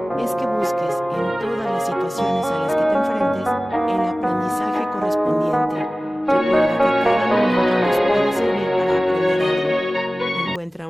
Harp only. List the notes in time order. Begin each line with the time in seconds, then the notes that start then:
Already playing: B2 F#3 A#3 F#4
0.10 C#3
0.37 C#4
0.62 C#5
0.89 C#4
1.14 G#3
1.40 C#4
1.66 C#5
1.91 C#4
2.18 F#2
2.44 A#3
2.70 C#4
2.96 A#3
3.21 G2
3.47 A#3
3.73 D#4
3.98 A#3
4.24 G#2
4.49 G#3
4.75 D#4
5.01 G#3
5.26 D#3
5.52 G#3
5.78 D#4
6.03 G#3
6.29 A#2
6.55 C#4
6.81 F#4
7.32 B2
7.57 F#4 D#5
7.84 C#3
8.09 C#4 C#5
8.36 F#2
8.62 A#3
8.88 C#4
9.15 A#3
9.41 C#3
9.68 A#3
9.94 C#4
10.20 A#3
10.47 F#2